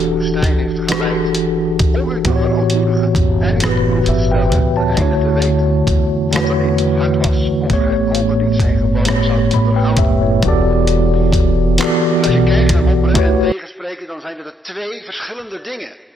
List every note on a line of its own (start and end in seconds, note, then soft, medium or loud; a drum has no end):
0.00 0.43 E1 medium
0.00 0.51 E3 medium
0.00 0.52 D4 medium
0.00 0.53 F#4 medium
0.00 0.53 G4 medium
0.00 0.54 A4 medium
0.43 2.26 F#1 medium
0.43 kick medium
0.43 closed hi-hat medium
0.88 1.88 E3 medium
0.88 1.88 D4 medium
0.88 1.89 F#4 medium
0.88 1.89 G4 medium
0.88 cross-stick medium
0.88 closed hi-hat medium
0.93 0.97 G#4 medium
1.00 1.93 A4 medium
1.35 closed hi-hat soft
1.79 kick medium
1.79 closed hi-hat medium
2.24 3.12 A1 medium
2.24 3.24 A2 medium
2.24 3.24 E3 medium
2.24 3.25 B3 medium
2.24 3.25 F#4 medium
2.24 kick medium
2.24 closed hi-hat medium
2.29 3.26 G4 medium
2.29 2.34 C5 medium
2.36 3.29 C#5 medium
2.70 closed hi-hat soft
3.15 4.03 F#1 medium
3.15 kick medium
3.15 closed hi-hat medium
3.60 4.60 A2 medium
3.60 4.61 E3 medium
3.60 4.61 B3 medium
3.60 4.08 F#4 medium
3.60 cross-stick loud
3.60 closed hi-hat medium
3.65 4.08 G4 medium
3.65 4.09 B4 medium
4.06 4.54 G1 medium
4.06 4.30 G4 soft
4.06 4.29 E5 medium
4.06 closed hi-hat soft
4.31 4.74 B4 medium
4.31 4.74 G5 medium
4.52 4.94 C#2 medium
4.52 kick medium
4.52 closed hi-hat medium
4.77 5.00 C#5 soft
4.77 5.19 A5 medium
4.97 5.85 D2 medium
4.97 5.96 D3 medium
4.97 5.97 A3 medium
4.97 5.97 E4 medium
4.97 5.98 F#4 medium
4.97 kick medium
4.97 closed hi-hat medium
5.02 5.99 C#5 medium
5.42 closed hi-hat soft
5.87 7.66 E2 medium
5.87 kick medium
5.87 closed hi-hat medium
6.33 7.33 D3 medium
6.33 7.33 A3 medium
6.33 7.34 E4 medium
6.33 cross-stick loud
6.33 closed hi-hat medium
6.37 7.35 F#4 medium
6.37 6.43 B4 medium
6.44 7.38 C#5 medium
6.78 closed hi-hat soft
7.24 kick medium
7.24 closed hi-hat medium
7.69 8.57 A1 medium
7.69 8.69 A2 medium
7.69 8.69 A3 medium
7.69 8.70 B3 medium
7.69 8.71 G4 medium
7.69 kick medium
7.69 closed hi-hat medium
7.73 8.71 C#5 medium
8.15 closed hi-hat soft
8.60 9.48 G1 medium
8.60 kick medium
8.60 closed hi-hat medium
9.05 10.05 A2 medium
9.05 10.06 A3 medium
9.05 10.06 B3 medium
9.05 9.53 G4 medium
9.05 cross-stick loud
9.05 closed hi-hat medium
9.10 9.54 C#5 medium
9.51 9.94 A1 medium
9.51 9.95 B5 medium
9.51 closed hi-hat soft
9.76 9.97 B4 soft
9.76 9.97 G5 soft
9.97 10.39 F#1 medium
9.97 10.20 G4 soft
9.97 10.40 E5 medium
9.97 kick medium
9.97 closed hi-hat medium
10.22 10.65 E4 soft
10.22 10.64 C#5 soft
10.43 11.75 E1 medium
10.43 11.42 E3 medium
10.43 11.43 B3 medium
10.43 11.43 F#4 medium
10.43 11.44 G4 medium
10.43 kick loud
10.43 closed hi-hat medium
10.47 11.44 A4 medium
10.47 11.45 D5 medium
10.87 closed hi-hat soft
11.33 kick medium
11.33 closed hi-hat medium
11.78 12.78 E3 medium
11.78 12.79 B3 medium
11.78 12.79 F#4 medium
11.78 12.80 G4 medium
11.78 clap loud
11.78 closed hi-hat medium
11.82 12.80 A4 medium
11.82 12.81 D5 medium
12.24 13.16 B1 medium
12.24 closed hi-hat soft
12.69 kick loud
12.69 closed hi-hat medium
13.14 13.52 A1 medium
13.14 13.52 A3 medium
13.14 13.52 E4 medium
13.14 13.52 F#4 medium
13.14 13.52 G4 medium
13.14 13.52 B4 medium
13.14 kick loud
13.14 closed hi-hat medium
13.19 13.52 C#5 loud